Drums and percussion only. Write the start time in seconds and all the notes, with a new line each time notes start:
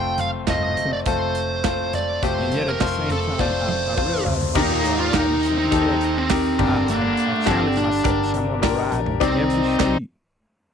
0.18 closed hi-hat, floor tom
0.47 kick, snare, clap, closed hi-hat
0.77 closed hi-hat, floor tom
1.06 kick, closed hi-hat
1.35 closed hi-hat
1.64 kick, snare, clap, closed hi-hat
1.93 closed hi-hat, floor tom
2.23 kick, closed hi-hat
2.52 closed hi-hat, floor tom
2.81 kick, snare, clap, closed hi-hat
3.10 closed hi-hat, floor tom
3.39 kick, snare
3.68 high tom
3.98 kick
4.26 floor tom
4.41 floor tom
4.55 kick, crash
4.84 hi-hat pedal, open hi-hat
5.14 kick, snare, clap, hi-hat pedal, open hi-hat
5.43 hi-hat pedal, open hi-hat
5.72 kick, hi-hat pedal, open hi-hat
6.01 hi-hat pedal, open hi-hat
6.30 kick, snare, clap, hi-hat pedal, open hi-hat
6.59 kick, floor tom, crash
6.74 floor tom
6.88 hi-hat pedal, open hi-hat
7.17 hi-hat pedal, open hi-hat
7.47 kick, snare, clap, hi-hat pedal, open hi-hat
7.76 hi-hat pedal, open hi-hat
8.04 kick, hi-hat pedal, open hi-hat
8.34 hi-hat pedal, open hi-hat
8.63 kick, snare, clap, hi-hat pedal, open hi-hat
8.92 hi-hat pedal, open hi-hat
9.06 floor tom
9.21 kick, hi-hat pedal, open hi-hat
9.50 hi-hat pedal, open hi-hat
9.80 kick, snare, clap, hi-hat pedal, open hi-hat